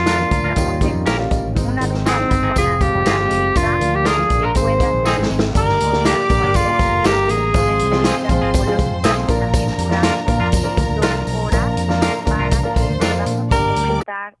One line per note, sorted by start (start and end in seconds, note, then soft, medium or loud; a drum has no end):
0.00 0.23 F2 medium
0.00 0.54 F3 medium
0.00 0.56 A#3 medium
0.00 0.56 D4 medium
0.00 1.28 F4 loud
0.06 0.16 D4 medium
0.06 0.17 F4 medium
0.06 0.17 A#4 medium
0.06 snare loud
0.06 closed hi-hat medium
0.06 tambourine medium
0.19 0.46 F3 medium
0.19 0.46 A#3 medium
0.19 0.46 D4 medium
0.19 0.47 F4 medium
0.31 0.53 D2 medium
0.31 0.55 A#5 medium
0.31 kick medium
0.31 closed hi-hat medium
0.31 tambourine medium
0.44 0.52 D4 medium
0.44 0.52 F4 medium
0.44 0.52 A#4 medium
0.55 0.88 D#2 medium
0.55 2.54 D#3 medium
0.55 0.74 G3 medium
0.55 1.56 G3 medium
0.55 0.74 A#3 medium
0.55 0.74 C#4 medium
0.55 1.56 C#4 medium
0.55 0.75 D#4 medium
0.55 1.03 G5 medium
0.55 kick medium
0.55 closed hi-hat medium
0.55 tambourine loud
0.81 1.08 G3 medium
0.81 1.08 A#3 medium
0.81 1.08 C#4 medium
0.81 1.09 D#4 loud
0.81 kick medium
0.81 closed hi-hat medium
0.81 tambourine medium
0.94 1.04 F2 medium
1.06 1.27 A#1 loud
1.06 1.16 C#4 medium
1.06 1.16 G4 medium
1.06 1.16 A#4 medium
1.06 1.30 F5 medium
1.06 snare loud
1.06 closed hi-hat medium
1.06 tambourine medium
1.18 1.45 G3 medium
1.18 1.45 A#3 medium
1.18 1.45 C#4 medium
1.18 1.46 F4 medium
1.31 1.52 A1 medium
1.31 1.54 D#5 medium
1.31 kick medium
1.31 closed hi-hat medium
1.31 tambourine soft
1.55 1.77 G#1 loud
1.55 1.74 D#3 medium
1.55 1.74 G#3 medium
1.55 3.54 G#3 medium
1.55 3.54 C4 medium
1.55 1.74 C4 medium
1.55 1.75 D#4 loud
1.55 kick loud
1.55 closed hi-hat medium
1.55 tambourine medium
1.80 2.23 G#1 medium
1.80 2.07 D#3 medium
1.80 2.08 G#3 medium
1.80 2.08 C4 medium
1.80 2.08 D#4 loud
1.80 closed hi-hat medium
1.80 tambourine soft
1.94 snare soft
2.06 2.16 C4 medium
2.06 2.53 C4 medium
2.06 2.16 D#4 medium
2.06 2.16 G#4 loud
2.06 snare loud
2.06 closed hi-hat loud
2.06 tambourine medium
2.19 2.45 D#3 medium
2.19 2.45 G#3 medium
2.19 2.46 C4 medium
2.19 2.46 D#4 medium
2.31 2.52 G1 medium
2.31 kick medium
2.31 closed hi-hat medium
2.31 tambourine medium
2.43 2.52 C4 soft
2.43 2.51 D#4 medium
2.43 2.51 G#4 medium
2.56 2.88 F1 loud
2.56 2.74 F3 medium
2.56 3.54 F3 medium
2.56 2.74 G#3 medium
2.56 2.74 C4 medium
2.56 2.75 F4 medium
2.56 2.83 G#4 medium
2.56 kick medium
2.56 closed hi-hat medium
2.56 tambourine loud
2.81 3.07 F3 medium
2.81 3.08 G#3 medium
2.81 3.08 C4 medium
2.81 3.08 F4 medium
2.81 3.58 G4 loud
2.81 kick medium
2.81 closed hi-hat medium
2.81 tambourine medium
2.94 3.04 F1 medium
3.06 3.27 G1 medium
3.06 3.15 C4 medium
3.06 3.16 F4 medium
3.06 3.16 G#4 medium
3.06 snare loud
3.06 closed hi-hat medium
3.06 tambourine medium
3.18 3.45 F3 medium
3.18 3.45 G#3 medium
3.18 3.45 C4 medium
3.18 3.46 F4 medium
3.31 3.52 F#1 medium
3.31 closed hi-hat medium
3.31 tambourine soft
3.55 3.77 F1 medium
3.55 3.73 F3 medium
3.55 4.54 F3 medium
3.55 4.54 A#3 medium
3.55 3.73 A#3 medium
3.55 4.54 D4 medium
3.55 3.74 D4 medium
3.55 3.74 F4 medium
3.55 3.97 F4 medium
3.55 kick loud
3.55 closed hi-hat medium
3.55 tambourine medium
3.79 4.23 D2 medium
3.79 4.07 F3 medium
3.79 4.07 A#3 medium
3.79 4.07 D4 medium
3.79 4.08 F4 medium
3.79 closed hi-hat medium
3.79 tambourine soft
3.95 4.09 G4 medium
4.05 4.15 D4 medium
4.05 4.15 F4 medium
4.05 4.46 G#4 loud
4.05 4.16 A#4 loud
4.05 snare loud
4.05 closed hi-hat loud
4.05 tambourine medium
4.18 4.44 F3 medium
4.18 4.44 A#3 medium
4.18 4.45 D4 medium
4.18 4.45 F4 medium
4.30 4.51 A#1 medium
4.30 kick medium
4.30 closed hi-hat medium
4.30 tambourine medium
4.43 4.51 D4 medium
4.43 4.51 F4 medium
4.43 4.50 A#4 medium
4.43 4.56 A#4 loud
4.54 4.76 G#1 loud
4.54 5.54 D#3 medium
4.54 4.73 G#3 medium
4.54 5.54 G#3 medium
4.54 5.54 C4 medium
4.54 4.73 C4 medium
4.54 4.73 D#4 medium
4.54 4.74 G#4 medium
4.54 5.27 C5 loud
4.54 kick medium
4.54 closed hi-hat medium
4.54 tambourine loud
4.79 5.06 G#3 medium
4.79 5.07 C4 medium
4.79 5.07 D#4 medium
4.79 5.07 G#4 medium
4.79 muted fingered electric bass stroke soft
4.79 kick medium
4.79 closed hi-hat medium
4.79 tambourine medium
4.93 5.14 A#1 medium
5.05 5.15 C4 medium
5.05 5.15 D#4 loud
5.05 5.16 G#4 loud
5.05 snare medium
5.05 tambourine loud
5.16 5.28 G#1 medium
5.16 5.43 G#3 medium
5.16 5.44 C4 medium
5.16 5.44 D#4 medium
5.16 5.44 G#4 loud
5.22 snare medium
5.30 5.51 G#1 medium
5.30 tambourine soft
5.39 snare loud
5.54 5.76 G1 loud
5.54 7.53 D3 medium
5.54 5.81 G3 medium
5.54 7.53 G3 medium
5.54 5.81 A#3 medium
5.54 7.53 A#3 medium
5.54 5.81 D4 medium
5.54 5.82 G4 medium
5.54 5.82 A#4 medium
5.54 6.08 A#4 loud
5.54 6.78 D5 medium
5.54 6.78 D6 medium
5.54 kick loud
5.54 closed hi-hat medium
5.54 tambourine medium
5.69 snare soft
5.80 6.12 D2 medium
5.80 closed hi-hat medium
5.80 tambourine soft
5.91 6.18 G3 medium
5.91 6.19 A#3 medium
5.91 6.19 D4 medium
5.91 6.19 G4 medium
5.91 6.19 A#4 medium
5.91 snare soft
6.05 6.15 A#3 medium
6.05 6.15 D4 medium
6.05 6.57 G4 loud
6.05 6.15 G4 loud
6.05 snare loud
6.05 closed hi-hat loud
6.05 tambourine medium
6.29 6.44 A#1 medium
6.29 6.56 G3 medium
6.29 6.56 A#3 medium
6.29 6.56 D4 medium
6.29 6.57 G4 medium
6.29 6.57 A#4 medium
6.29 kick medium
6.29 closed hi-hat medium
6.29 tambourine medium
6.42 6.63 G1 medium
6.42 6.51 A#3 medium
6.42 6.51 D4 medium
6.42 6.50 G4 medium
6.54 7.08 F4 medium
6.54 kick loud
6.54 closed hi-hat medium
6.54 tambourine loud
6.67 6.94 G3 medium
6.67 6.94 A#3 medium
6.67 6.94 D4 medium
6.67 6.94 G4 medium
6.67 6.95 A#4 medium
6.79 6.90 G1 medium
6.79 7.53 A#4 medium
6.79 7.53 A#5 medium
6.79 kick medium
6.79 closed hi-hat medium
6.79 tambourine medium
6.92 7.03 F1 medium
7.03 7.26 G1 medium
7.03 7.39 G3 medium
7.03 7.40 A#3 medium
7.03 7.14 A#3 medium
7.03 7.40 D4 medium
7.03 7.15 D4 medium
7.03 7.40 G4 medium
7.03 7.32 G4 loud
7.03 7.15 G4 medium
7.03 7.11 G#4 medium
7.03 snare loud
7.03 closed hi-hat medium
7.03 tambourine loud
7.11 7.43 A#4 medium
7.29 7.50 A1 medium
7.29 8.30 G#4 medium
7.29 closed hi-hat medium
7.29 tambourine medium
7.54 7.81 G#1 loud
7.54 7.81 F3 medium
7.54 13.47 F3 medium
7.54 9.27 G#3 medium
7.54 7.81 G#3 medium
7.54 9.27 C4 medium
7.54 7.81 C4 medium
7.54 7.81 F4 medium
7.54 7.82 G#4 medium
7.54 9.26 C5 medium
7.54 9.26 C6 medium
7.54 kick loud
7.54 closed hi-hat medium
7.54 tambourine medium
7.79 8.11 C2 medium
7.79 closed hi-hat medium
7.79 tambourine soft
7.91 8.18 F3 medium
7.91 8.18 G#3 medium
7.91 8.18 C4 medium
7.91 8.19 F4 medium
7.91 8.19 G#4 loud
7.91 snare soft
8.04 8.14 C4 medium
8.04 8.14 F4 medium
8.04 8.15 G#4 loud
8.04 snare loud
8.04 closed hi-hat loud
8.04 tambourine medium
8.29 8.39 A#1 medium
8.29 8.55 F3 medium
8.29 8.55 G#3 medium
8.29 8.56 C4 medium
8.29 8.56 F4 medium
8.29 8.56 G#4 medium
8.29 kick loud
8.29 closed hi-hat medium
8.29 tambourine medium
8.42 8.62 G#1 medium
8.42 8.50 C4 soft
8.42 8.49 F4 medium
8.42 8.49 G#4 medium
8.54 kick loud
8.54 closed hi-hat medium
8.54 tambourine loud
8.66 8.93 F3 medium
8.66 8.93 G#3 medium
8.66 8.93 C4 medium
8.66 8.93 F4 medium
8.66 8.94 G#4 loud
8.79 8.89 C2 medium
8.79 kick medium
8.79 closed hi-hat medium
8.79 tambourine medium
8.91 9.05 F2 medium
9.04 9.24 B1 loud
9.04 9.26 F3 medium
9.04 9.29 G#3 medium
9.04 9.13 C4 medium
9.04 9.29 C4 medium
9.04 9.14 F4 medium
9.04 9.28 F4 medium
9.04 9.14 G#4 loud
9.04 9.30 G#4 medium
9.04 snare loud
9.04 closed hi-hat medium
9.04 tambourine loud
9.28 9.70 A#1 loud
9.28 9.78 F3 medium
9.28 13.47 A#3 medium
9.28 9.78 A#3 medium
9.28 14.03 D4 medium
9.28 9.78 D4 medium
9.28 9.79 F4 medium
9.28 12.73 A#4 medium
9.28 9.79 A#4 loud
9.28 12.73 A#5 loud
9.28 kick medium
9.28 closed hi-hat medium
9.28 tambourine medium
9.53 kick loud
9.53 closed hi-hat medium
9.53 tambourine medium
9.67 snare soft
9.78 10.09 F2 medium
9.78 closed hi-hat medium
9.78 tambourine soft
9.89 10.16 F3 medium
9.89 10.17 A#3 medium
9.89 10.17 D4 medium
9.89 10.17 F4 medium
9.89 10.17 A#4 loud
9.89 snare soft
10.03 10.13 D4 medium
10.03 10.13 F4 medium
10.03 10.13 A#4 medium
10.03 snare loud
10.03 closed hi-hat loud
10.03 tambourine medium
10.27 10.39 A#2 medium
10.27 10.54 F3 medium
10.27 10.54 A#3 medium
10.27 10.54 D4 medium
10.27 10.54 F4 medium
10.27 10.55 A#4 loud
10.27 kick medium
10.27 closed hi-hat medium
10.27 tambourine medium
10.40 10.61 F2 loud
10.40 10.48 D4 medium
10.40 10.48 F4 medium
10.40 10.48 A#4 medium
10.52 kick medium
10.52 closed hi-hat medium
10.52 tambourine loud
10.64 10.91 F3 medium
10.64 10.91 A#3 medium
10.64 10.91 D4 medium
10.64 10.92 F4 medium
10.64 10.92 A#4 loud
10.77 10.88 D2 medium
10.77 kick medium
10.77 closed hi-hat medium
10.77 tambourine medium
10.89 11.00 D2 medium
11.01 11.23 C2 loud
11.01 11.37 F3 medium
11.01 11.37 A#3 medium
11.01 11.12 D4 medium
11.01 11.38 D4 medium
11.01 11.38 F4 medium
11.01 11.12 F4 medium
11.01 11.12 A#4 loud
11.01 11.38 A#4 medium
11.01 snare loud
11.01 closed hi-hat medium
11.01 tambourine loud
11.27 11.48 B1 loud
11.27 open hi-hat medium
11.27 tambourine medium
11.52 11.73 A#1 loud
11.52 11.78 F3 medium
11.52 11.79 A#3 medium
11.52 11.79 D4 medium
11.52 11.79 F4 medium
11.52 11.79 A#4 loud
11.52 kick loud
11.52 closed hi-hat medium
11.52 tambourine medium
11.77 12.08 F2 medium
11.77 closed hi-hat medium
11.77 tambourine soft
11.88 12.15 F3 medium
11.88 12.16 A#3 medium
11.88 12.16 D4 medium
11.88 12.16 F4 medium
11.88 12.16 A#4 loud
11.88 snare soft
12.02 12.11 D4 medium
12.02 12.12 F4 medium
12.02 12.12 A#4 medium
12.02 snare loud
12.02 closed hi-hat loud
12.02 tambourine medium
12.25 12.37 D2 medium
12.25 12.52 F3 medium
12.25 12.53 A#3 medium
12.25 12.53 D4 medium
12.25 12.53 F4 medium
12.25 12.53 A#4 loud
12.25 kick loud
12.25 closed hi-hat medium
12.25 tambourine medium
12.39 12.60 C2 medium
12.39 12.47 D4 soft
12.39 12.47 F4 medium
12.39 12.47 A#4 medium
12.51 kick loud
12.51 closed hi-hat loud
12.51 tambourine loud
12.63 12.90 F3 medium
12.63 12.90 A#3 medium
12.63 12.91 D4 medium
12.63 12.91 F4 medium
12.63 12.91 A#4 medium
12.76 12.87 A#1 medium
12.76 13.25 C5 medium
12.76 13.25 C6 medium
12.76 kick medium
12.76 closed hi-hat medium
12.76 tambourine medium
12.89 13.00 D2 medium
13.00 13.22 F2 medium
13.00 13.36 F3 medium
13.00 13.36 A#3 medium
13.00 13.36 D4 medium
13.00 13.11 D4 medium
13.00 13.36 F4 medium
13.00 13.11 F4 medium
13.00 13.37 A#4 medium
13.00 13.12 A#4 loud
13.00 snare loud
13.00 closed hi-hat medium
13.00 tambourine medium
13.26 13.53 A#2 medium
13.26 closed hi-hat medium
13.26 tambourine medium
13.51 13.72 G1 loud
13.51 13.77 G3 medium
13.51 14.03 G3 medium
13.51 13.77 A#3 medium
13.51 14.03 A#3 medium
13.51 13.78 D4 medium
13.51 13.78 G4 medium
13.51 14.03 A#4 loud
13.51 13.78 A#4 medium
13.51 14.03 D5 medium
13.51 14.03 D6 medium
13.51 kick loud
13.51 closed hi-hat medium
13.51 tambourine medium
13.76 14.03 D2 medium
13.76 closed hi-hat medium
13.76 tambourine soft
13.88 14.03 G3 medium
13.88 14.03 A#3 medium
13.88 14.03 D4 medium
13.88 14.03 G4 medium
13.88 14.03 A#4 medium